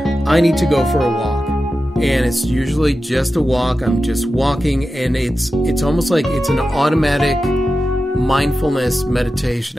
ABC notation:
X:1
M:4/4
L:1/16
Q:1/4=126
K:Gblyd
V:1 name="Clean electric guitar"
D2 E2 D2 F2 A6 z2 | z16 | z16 | z4 d2 B A B4 F2 G2- |
G12- G2 z2 |]
V:2 name="FM electric piano"
[A,DF]16 | [B,DF]16 | [B,DF]12- [B,DF]2 [B,DG]2- | [B,DG]12- [B,DG]2 [B,DG]2- |
[B,DG]12- [B,DG]2 z2 |]
V:3 name="FM bass" clef=bass
D,,4 D,,2 D,,3 z D,,2 D,,2 D,,2 | B,,,4 B,,,2 B,,,3 z B,,,2 B,,,2 B,,,2 | B,,,4 B,,,2 B,,,3 z B,,,2 B,,,2 G,,,2- | G,,,4 G,,,2 G,,,3 z G,,,2 G,,,2 G,,,2 |
G,,,4 G,,,2 G,,,3 z G,,,2 G,,,2 G,,,2 |]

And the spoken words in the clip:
I need to go for a walk. And it's usually just a walk. I'm just walking and it's it's almost like it's an automatic mindfulness meditation.